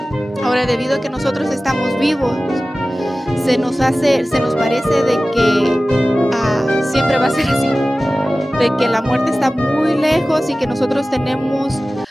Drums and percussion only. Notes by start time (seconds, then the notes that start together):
0.11 concert bass drum, crash
0.37 snare
0.63 concert bass drum
0.90 snare
1.16 concert bass drum
1.42 snare
1.68 concert bass drum, snare
2.08 snare
2.21 concert bass drum
2.48 snare
2.75 concert bass drum
3.27 concert bass drum, snare
3.79 concert bass drum, snare
4.33 concert bass drum, crash
4.58 snare
4.85 concert bass drum
5.11 snare
5.37 concert bass drum
5.64 snare
5.90 concert bass drum, snare
6.30 snare
6.42 concert bass drum
6.69 snare
6.95 concert bass drum
7.48 concert bass drum
7.74 snare
8.00 concert bass drum, snare
8.40 snare
8.53 concert bass drum, crash
8.79 snare
9.05 concert bass drum
9.32 snare
9.58 concert bass drum
9.85 snare
10.11 concert bass drum, snare
10.51 snare
10.64 concert bass drum
10.90 snare
11.17 concert bass drum
11.69 concert bass drum, snare